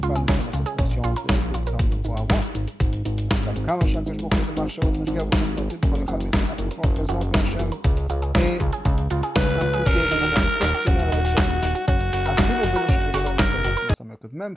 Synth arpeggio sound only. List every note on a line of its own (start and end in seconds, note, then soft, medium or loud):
0.03 0.13 F4 loud
0.15 0.22 G#4 medium
0.28 0.35 C#4 medium
0.53 0.60 F4 medium
0.66 0.76 G#4 medium
0.79 0.89 C#4 medium
1.04 1.14 F4 loud
1.16 1.23 A#4 medium
1.29 1.36 C#4 medium
1.54 1.61 F4 medium
1.67 1.77 A#4 medium
1.79 1.90 C4 medium
2.05 2.15 D#4 loud
2.17 2.24 G#4 medium
2.30 2.37 C4 medium
2.55 2.62 D#4 medium
2.68 2.78 G#4 medium
2.80 2.91 C4 medium
3.05 3.16 D#4 loud
3.18 3.25 G#4 medium
3.31 3.38 C4 medium
3.56 3.63 D#4 medium
3.68 3.79 G#4 medium
3.81 3.92 C4 medium
4.06 4.17 D#4 loud
4.19 4.26 G#4 medium
4.31 4.38 C4 medium
4.57 4.64 D#4 medium
4.69 4.80 G#4 medium
4.82 4.92 C4 medium
5.07 5.18 D#4 loud
5.20 5.27 G#4 medium
5.32 5.39 C4 medium
5.57 5.64 D#4 medium
5.70 5.81 G#4 medium
5.83 5.93 C#4 medium
6.08 6.18 F#4 loud
6.20 6.28 A#4 medium
6.33 6.40 C#4 medium
6.58 6.65 F#4 medium
6.71 6.81 A#4 medium
6.84 6.94 C#4 medium
7.09 7.19 F#4 loud
7.21 7.28 A#4 medium
7.34 7.41 C#4 medium
7.59 7.66 F#4 medium
7.72 7.82 A#4 medium
7.85 7.95 C#4 medium
8.10 8.20 F4 loud
8.22 8.29 G#4 medium
8.35 8.42 C#4 medium
8.60 8.67 F4 medium
8.73 8.83 G#4 medium
8.85 8.96 C#4 medium
9.11 9.21 F4 loud
9.23 9.30 G#4 medium
9.36 9.43 C#4 medium
9.61 9.68 F4 medium
9.73 9.84 G#4 medium
9.86 9.97 C#4 medium
10.11 10.22 D#4 loud
10.24 10.31 F#4 medium
10.37 10.44 C#4 medium
10.62 10.69 D#4 medium
10.74 10.85 F#4 medium
10.87 10.97 C#4 medium
11.12 11.23 D#4 loud
11.25 11.32 F#4 medium
11.37 11.44 C#4 medium
11.62 11.70 D#4 medium
11.75 11.86 F#4 medium
11.88 11.98 C#4 medium
12.13 12.23 F#4 loud
12.26 12.33 A#4 medium
12.38 12.45 C#4 medium
12.63 12.70 F#4 medium
12.76 12.86 A#4 medium
12.89 12.99 C#4 medium
13.14 13.24 F#4 loud
13.26 13.33 A#4 medium
13.39 13.46 C#4 medium
13.64 13.71 F#4 medium
13.77 13.87 A#4 medium
13.89 13.94 D#4 medium